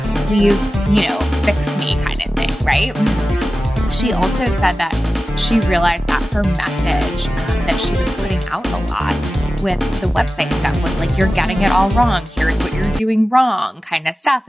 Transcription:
<<
  \new Staff \with { instrumentName = "Analog synth lead" } { \clef bass \time 4/4 \key d \minor \tempo 4 = 129 a16 d16 a16 f16 c'16 r16 g16 d16 r4 r16 d8. | d16 r4. d16 r16 d8. f16 r16 c8 | a16 d16 a16 f16 c'16 r16 g16 d16 r4 r16 d8. | d16 r4. d16 r16 d8. f16 r16 c8 |
a16 d16 a16 f16 c'16 r16 g16 d16 r8 f16 r8 d16 r16 f16 | d16 r4. d16 r16 d8. f16 r16 c8 | a16 d16 a16 f16 c'16 r16 g16 d16 r4 r16 d8. | }
  \new Staff \with { instrumentName = "Detuned saw bass" } { \clef bass \time 4/4 \key d \minor d,,8 r16 d,,8 r16 d,,16 r8. d,8. a,,16 r8 | d,,8 r16 d,,8 r16 d,,16 r8. a,,8 r16 d,,8 r16 | d,,8 r16 d,,8 r16 d,,16 r8. a,,8 r16 d,,8 r16 | d,,8 r16 d,,8 r16 d,,16 r8. a,,8 r16 d,,8 r16 |
d,,8 r16 d,,8 r16 d,,16 r8. a,,8 r16 d,8 r16 | d,,8 r16 d,,8 r16 d,,16 r8. a,,8 r16 d,,8 r16 | d,,8 r16 d,,8 r16 d,,16 r8. a,,8 r16 d,,8 r16 | }
  \new DrumStaff \with { instrumentName = "Drums" } \drummode { \time 4/4 hh16 <hh sn>16 hh16 hh16 <hho sn>16 sn16 <hh bd>16 bd16 <hh sn>16 <hh sn>16 <hh sn>16 <hh sn>16 <hh sn>16 hh16 <hh sn>16 sn16 | <hh bd>8 hh8 <hh sn>16 sn16 <hh bd>16 bd16 hh16 sn16 <hho sn>16 sn16 <hh bd>16 <hho sn>16 sn16 <hh bd>16 | <hh bd>8 hh8 <hho sn>16 sn16 <hh bd>16 bd16 hh16 hh16 <hh sn>16 sn16 <hh sn>16 hh16 hh16 sn16 | <hh bd>8 hh8 <hh sn>16 sn16 <hh bd>16 bd16 hh16 sn16 hh16 sn16 <hh sn>8 hh16 sn16 |
<hh bd>8 <hho sn>16 sn16 <hh bd>16 <hho sn>16 sn16 <hh bd>16 hh16 hh16 <hh sn>8 hh8 <hh sn>16 sn16 | <hh bd>8 hh8 <hh sn>16 sn16 <hh bd>16 bd16 hh16 sn16 <hho sn>16 sn16 <hh bd>16 <hho sn>16 sn16 <hh bd>16 | <hh bd>8 hh8 <hho sn>16 sn16 <hh bd>16 bd16 hh16 hh16 <hh sn>16 sn16 <hh sn>16 hh16 hh16 sn16 | }
>>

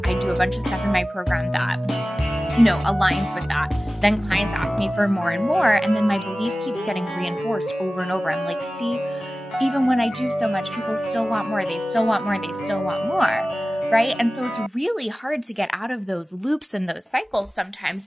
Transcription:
<<
  \new Staff \with { instrumentName = "Analog synth lead" } { \time 4/4 \key g \lydian \tempo 4 = 98 b'4 dis''4 dis''4 e''4 | fis''8 fis''2 r4 e''8~ | e''8 cis''4. b'4 a'4 | a'8 cis''4 d''8 cis''4 r8 fis''8~ |
fis''8 d''4. cis''4 b'4 | b'8 d''4 e''8 d''4 r8 e''8 | }
  \new Staff \with { instrumentName = "Clean electric guitar" } { \clef bass \time 4/4 \key g \lydian <b, fis a>8 <b, fis>8 <b, fis a>8 <b, fis>8 <b, fis>8 <b, fis>8 <b, fis a>8 <d e a>8 | <d e a>8 <d e>8 <d e a>8 <d e>8 <d e>8 <d e>8 <d e a>8 <d e>8 | a,8 e8 g8 e'8 g8 e8 g8 cis'8 | d8 d8 fis8 cis'8 fis8 d8 fis8 a8 |
g,8 d8 fis8 d'8 fis8 d8 fis8 b8 | g,8 d8 fis8 d'8 fis8 d8 fis8 b8 | }
  \new Staff \with { instrumentName = "Fingered electric bass" } { \clef bass \time 4/4 \key g \lydian b,,2 b,4. d,8 | d,4. d,8 a,,4. b,,8 | r1 | r1 |
r1 | r1 | }
  \new DrumStaff \with { instrumentName = "Drums" } \drummode { \time 4/4 <hh bd>8 hh8 <hh sn tamb>8 hh8 <hh bd>8 hh8 <hh sn tamb>8 <hh bd>8 | hh8 hh8 <hh sn tamb>8 hh8 <bd sn>16 sn8 tommh16 toml8 tomfh16 tomfh16 | r4 r4 r4 r4 | r4 r4 r4 r4 |
r4 r4 r4 r4 | r4 r4 r4 r4 | }
>>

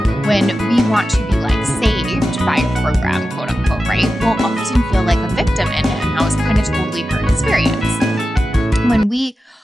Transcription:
<<
  \new Staff \with { instrumentName = "Clean electric guitar" } { \time 5/4 \key a \lydian \tempo 4 = 166 b'8 a'4 gis'8 a'8 cis''8 b'8 a'8 gis'8. r16 | cis''4 r8 dis''8 e''8 fis''2~ fis''8 | gis''8 e''8 dis''8 cis''8 e''8 dis''8 cis''4 e''8. b'16~ | b'8 cis''4 dis''4~ dis''16 b'8. cis''4 dis''16. cis''32 |
b'8 cis''4 e''8 gis''8 a''8 fis''8 e''8 e''8. b'16 | }
  \new Staff \with { instrumentName = "Clean electric guitar" } { \time 5/4 \key a \lydian dis''8 cis''4 b'4 a'8 b'8 cis''8 b'4 | b'8 dis''8 b'8 b'4 r4 cis''8 b'8 dis''8~ | dis''8 cis''4 b'4 a'8 b'8 cis''8 b'4 | b'8 dis''8 b'8 b'4 gis'4 cis''8 b'8 dis''8~ |
dis''8 cis''4 b'4 a'8 b'8 cis''8 b'4 | }
  \new Staff \with { instrumentName = "Clean electric guitar" } { \time 5/4 \key a \lydian << { <e cis' e'>4 e'8 cis'8 e'8 e'8 e'8 cis'4. | r4 dis'8 a8 dis'8 a'8 dis'8 a4.~ | a4 cis'8 a8 cis'8 gis'8 cis'8 a4. | r4 dis'8 b8 dis'8 gis'8 dis'8 b4. |
r4 e'8 cis'8 e'8 gis'8 e'8 cis'4. | } \\ { a,8 e2.~ e8 gis,8 a,8 | b,8 fis2.~ fis8 cis8 b,8 | a,8 fis2.~ fis8 a,8 fis8 | gis,8 gis2.~ gis8 fis,8 gis,8 |
a,8 e2.~ e8 a,8 e8 | } >> }
  \new Staff \with { instrumentName = "Fingered electric bass" } { \clef bass \time 5/4 \key a \lydian a,16 cis8 a,8 r16 a,16 r16 a,8 r4 a,4 cis16 a,16 | b,,16 b,,16 r16 a,,8 r16 fis,16 r16 b,,4~ b,,16 fis,8 r8. b,,16 b,,16 | a,,16 a,,8 a,,8 r16 a,,16 r16 a,8 r4 a,4 b,,16 a,,16 | gis,,16 gis,,16 r16 fis,,8 r16 dis,16 r16 gis,,4~ gis,,16 dis,8 r8. gis,,16 gis,,16 |
a,,16 cis,8 a,,8 r16 a,,16 r16 a,8 r4 a,4 cis,16 r16 | }
  \new DrumStaff \with { instrumentName = "Drums" } \drummode { \time 5/4 <hh bd>8 hh8 <hh sn>8 hh8 <hh sn>8 <hh sn>8 <hh bd sn>8 <hh bd>8 <hh bd>8 <hh sn>8 | <hh bd>8 hh8 <hh sn>8 hh8 <hh sn>8 hh8 <hh bd>8 <hh sn>8 hh8 hh8 | <hh bd>8 hh8 <hh sn>8 <hh sn>8 <hh sn>8 hh8 <hh bd>8 <hh bd sn>8 <hh bd sn>8 hh8 | <hh bd>8 hh8 <hh sn>8 hh8 <hh sn>8 hh8 <hh bd>8 <hh sn>8 hh8 hh8 |
<hh bd>8 <hh sn>8 <hh sn>8 <hh sn>8 <hh sn>8 hh8 <hh bd>8 <hh bd sn>8 <hh bd>8 hh8 | }
>>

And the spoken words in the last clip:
when we want to be like saved by a program, quote unquote, right, we'll often feel like a victim in it. And that was kind of totally her experience. When we